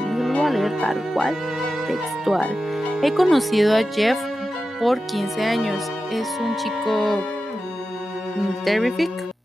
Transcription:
Already playing: D#3 F#4
0.34 F#5 B5
0.78 F#5 B5
1.20 D#3 B4 F#5 B5
1.59 F#5 B5
2.00 A#4 F#5 B5
2.40 D#3 G#4 F#5 B5
2.82 F#5 B5
3.26 F#5 B5
3.70 C#4 C#5 F5 B5
4.11 F5 B5
4.51 B4 F5 B5
4.93 D#3 F#4 D#5 A#5
6.21 C#4 A#4 D5 B5
7.11 G#4
7.58 F#3 F#4 C#5 A#5
9.12 C#5

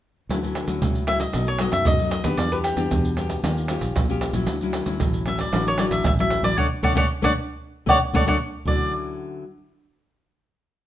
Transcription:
0.29 D2 D3 F#3 C#4 E4, pandeiro, maracas, surdo
0.43 F#3 C#4 E4, pandeiro, maracas, surdo
0.55 pandeiro
0.68 D2 F#3 C#4 E4, pandeiro, maracas
0.82 C#2 A2, pandeiro, maracas, surdo
0.95 pandeiro, maracas
1.07 F#3 C#4 E4 E5, pandeiro
1.20 D#5, pandeiro, maracas, surdo
1.33 B1 B2 F#3 A3 D#4, pandeiro, maracas, surdo
1.46 C#5, pandeiro, maracas
1.59 F#3 A3 D#4 D#5, pandeiro
1.72 F#2 E5, pandeiro, maracas, surdo
1.85 F#2 D#5, pandeiro, maracas, surdo
1.99 F#3 A3 D#4, pandeiro, maracas
2.11 D#5, pandeiro, maracas
2.24 D#2 B3 D4 G4 B4, pandeiro, maracas, surdo
2.37 E2 E3 D5, pandeiro, maracas, surdo
2.52 B3 D4 G4 B4, pandeiro, maracas, surdo
2.64 G4, pandeiro, maracas
2.77 E2 B3 D4 G4, pandeiro, maracas
2.91 E2 B2, pandeiro, maracas, surdo
3.05 pandeiro, maracas
3.17 B3 D4 G4, pandeiro
3.30 pandeiro, maracas, surdo
3.43 D#2 D#3 C#4 F4 G4, pandeiro, maracas, surdo
3.57 pandeiro, maracas
3.68 C#4 F4 G4, pandeiro, maracas
3.81 A#1, pandeiro, maracas, surdo
3.96 A#1 A#2, pandeiro, maracas, surdo
4.09 C#4 F4 G4, pandeiro, maracas
4.21 pandeiro, maracas
4.33 A#1 F#3 C#4 E4, pandeiro, maracas, surdo
4.47 D2 D3, pandeiro, maracas, surdo
4.61 F#3 C#4 E4, pandeiro, maracas, surdo
4.73 pandeiro, maracas
4.86 D2 F#3 C#4 E4, pandeiro, maracas
5.00 A1 A2, pandeiro, maracas, surdo
5.13 pandeiro, maracas
5.26 F#3 C#4 E4 E5, pandeiro
5.39 D5, pandeiro, maracas, surdo
5.53 A1 D3 F#3 C#4 E4, pandeiro, maracas, surdo
5.67 C#5, pandeiro, maracas
5.78 F#3 C#4 E4 D5, pandeiro, maracas
5.91 A1 E5, pandeiro, maracas, surdo
6.04 A1 A2 E5, pandeiro, maracas, surdo
6.18 F#3 C#4 E4 E5, pandeiro, maracas
6.31 pandeiro
6.43 A1 F#3 C#4 E4 D5, pandeiro, maracas, surdo
6.57 D2 A3 C#4 D4 C#5 D5 F#5, surdo
6.83 D2 A3 C#4 D4 C#5 D5 F#5, surdo
6.95 D2 A3 C#4 D4 C#5 D5 F#5, surdo
7.22 D2 A3 C#4 D4 C#5 D5 F#5, surdo
7.86 D2 A3 C#4 D4 C#5 D5 F#5, surdo
8.13 D2 A3 C#4 D4 C#5 D5 F#5, surdo
8.26 D2 A3 C#4 D4 C#5 D5 F#5, surdo
8.65 D2 D3 F#3 C#4 E4 D5, surdo

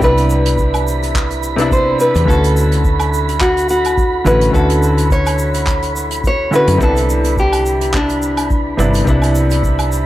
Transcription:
Already playing: B3 D4 E4 B5
0.00 C2 C3 B3 D4, kick, shaker
0.04 E4 B4
0.17 closed hi-hat, shaker
0.30 shaker
0.45 closed hi-hat, shaker
0.58 kick, shaker
0.74 closed hi-hat, low woodblock, shaker
0.87 shaker
1.03 closed hi-hat, shaker
1.15 kick, clap, shaker
1.30 closed hi-hat, shaker
1.43 shaker
1.56 C3 B3 D4, closed hi-hat, shaker
1.61 E4
1.71 C5, kick, shaker
2.00 B4, shaker
2.15 E2, closed hi-hat, shaker
2.26 D2 D3 C#4 E4 A4, kick
2.30 F#4, shaker
2.44 closed hi-hat, shaker
2.57 shaker
2.72 closed hi-hat, shaker
2.85 kick, shaker
3.00 closed hi-hat, low woodblock, shaker
3.14 shaker
3.29 closed hi-hat, shaker
3.41 F#4, kick, clap, shaker
3.57 closed hi-hat, shaker
3.69 F#4, shaker
3.84 closed hi-hat, low woodblock, shaker
3.98 kick, shaker
4.25 A1 D3 C#4 E4 F#4 B4, shaker
4.41 closed hi-hat, shaker
4.51 D2 D3 C#4 E4 A4, kick, shaker
4.56 F#4
4.69 closed hi-hat, shaker
4.83 shaker
4.98 closed hi-hat, shaker
5.11 C#5, kick, shaker
5.26 closed hi-hat, low woodblock, shaker
5.38 shaker
5.54 closed hi-hat, shaker
5.67 kick, clap, shaker
5.82 closed hi-hat, shaker
5.96 shaker
6.11 closed hi-hat, shaker
6.24 C#5, kick, shaker
6.51 D3 C#4 E4 F#4, shaker
6.55 B4
6.67 F#2, closed hi-hat, shaker
6.78 C2 C3 B3 D4, kick, shaker
6.83 E4 A4
6.96 closed hi-hat, shaker
7.10 shaker
7.24 closed hi-hat, shaker
7.37 G4, kick, shaker
7.53 closed hi-hat, low woodblock, shaker
7.66 shaker
7.81 closed hi-hat, shaker
7.94 D4, kick, clap, shaker
8.09 closed hi-hat, shaker
8.22 shaker
8.37 closed hi-hat, low woodblock, shaker
8.50 kick, shaker
8.77 G1 C3 B3 D4 E4, shaker
8.94 closed hi-hat, shaker
9.04 C2 C3 B3 D4, kick, shaker
9.09 E4
9.22 closed hi-hat, low woodblock, shaker
9.35 shaker
9.51 closed hi-hat, shaker
9.64 kick, shaker
9.79 closed hi-hat, low woodblock, shaker
9.92 shaker

